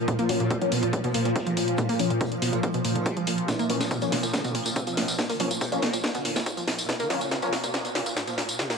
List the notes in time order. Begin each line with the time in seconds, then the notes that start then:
Already playing: A#2 F3
0.08 A#2, kick, closed hi-hat
0.19 A#3, closed hi-hat
0.29 F3 A#3 C#4, open hi-hat
0.40 A#2, closed hi-hat
0.51 B2, kick, closed hi-hat
0.61 F3 A#3 C#4, closed hi-hat
0.72 B2, open hi-hat
0.83 A#2, closed hi-hat
0.93 kick, closed hi-hat
1.04 B2, closed hi-hat
1.14 A#2, open hi-hat
1.25 A#2, closed hi-hat
1.36 kick, closed hi-hat
1.47 F3, closed hi-hat
1.57 A#2, open hi-hat
1.68 closed hi-hat
1.78 A#2, kick, closed hi-hat
1.89 A#3, open hi-hat
1.99 F3 A#3 C#4, open hi-hat
2.10 A#2, closed hi-hat
2.21 B2, kick, closed hi-hat
2.32 closed hi-hat
2.42 B2, open hi-hat
2.53 A#2, closed hi-hat
2.63 kick, closed hi-hat
2.74 B2, closed hi-hat
2.85 A#2, open hi-hat
2.95 A#2, closed hi-hat
3.06 kick, closed hi-hat
3.17 F3, closed hi-hat
3.27 A#2, open hi-hat
3.38 closed hi-hat
3.48 A#2, kick, snare, closed hi-hat, tambourine
3.59 A#3, closed hi-hat, tambourine
3.70 F3 A#3 C#4, open hi-hat
3.81 A#2, snare, closed hi-hat, tambourine
3.91 B2, kick, closed hi-hat, tambourine
4.02 F3 A#3 C#4, closed hi-hat, tambourine
4.12 B2, snare, open hi-hat
4.23 A#2, closed hi-hat, tambourine
4.33 kick, snare, closed hi-hat, tambourine
4.44 B2, closed hi-hat, tambourine
4.55 A#2, open hi-hat
4.66 A#2, closed hi-hat, tambourine
4.76 kick, closed hi-hat, tambourine
4.87 F3, closed hi-hat, tambourine
4.97 A#2, snare, open hi-hat
5.08 closed hi-hat, tambourine
5.19 A#2, kick, snare, closed hi-hat, tambourine
5.30 A#3, open hi-hat, tambourine
5.40 F3 A#3 C#4, open hi-hat
5.51 A#2, closed hi-hat, tambourine
5.61 B2, kick, closed hi-hat, tambourine
5.72 F3 A#3 C#4, closed hi-hat, tambourine
5.82 B2, snare, open hi-hat
5.93 A#2, closed hi-hat, tambourine
6.04 kick, snare, closed hi-hat, tambourine
6.15 B2, closed hi-hat, tambourine
6.25 A#2, open hi-hat
6.36 A#2, snare, closed hi-hat, tambourine
6.46 kick, closed hi-hat, tambourine
6.57 F3, closed hi-hat, tambourine
6.68 A#2, snare, open hi-hat
6.79 closed hi-hat, tambourine
6.89 A#2, kick, snare, closed hi-hat
7.00 A#3, closed hi-hat, tambourine
7.10 F3 A#3 C#4, snare, open hi-hat
7.21 A#2, closed hi-hat, tambourine
7.31 B2, kick, snare, closed hi-hat, tambourine
7.42 F3 A#3 C#4, closed hi-hat, tambourine
7.53 B2, snare, open hi-hat
7.64 A#2, closed hi-hat, tambourine
7.74 kick, snare, closed hi-hat, tambourine
7.85 B2, closed hi-hat, tambourine
7.95 A#2, snare, open hi-hat
8.06 A#2, closed hi-hat, tambourine
8.17 kick, snare, closed hi-hat, tambourine
8.27 F3, closed hi-hat, tambourine
8.38 A#2, snare, open hi-hat
8.49 closed hi-hat, tambourine
8.59 A#2, kick, snare, closed hi-hat
8.70 A#3, snare, open hi-hat, tambourine